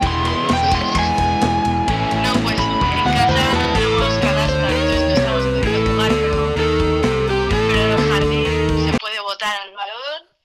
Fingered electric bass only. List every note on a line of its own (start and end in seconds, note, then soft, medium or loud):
0.03 0.32 E1 loud
0.50 0.79 E1 medium
0.95 1.10 E2 medium
1.18 1.33 E1 medium
1.43 1.57 E1 medium
1.65 1.80 E1 medium
1.88 2.03 A1 loud
2.12 2.27 A1 medium
2.35 2.50 A1 medium
2.58 2.73 A1 medium
2.82 2.97 E1 medium
3.05 3.20 D2 medium
3.28 3.43 D2 medium
3.51 3.66 E2 medium
3.76 4.19 A1 medium
4.22 4.66 D2 medium
4.69 5.13 D#2 medium
5.17 5.61 C2 medium
5.63 6.07 A1 loud
6.10 6.54 D2 medium
6.56 7.00 D#2 medium
7.04 7.48 C2 loud
7.51 7.95 A1 medium
7.99 8.43 D2 medium
8.46 8.90 D#2 medium
8.94 8.98 C2 medium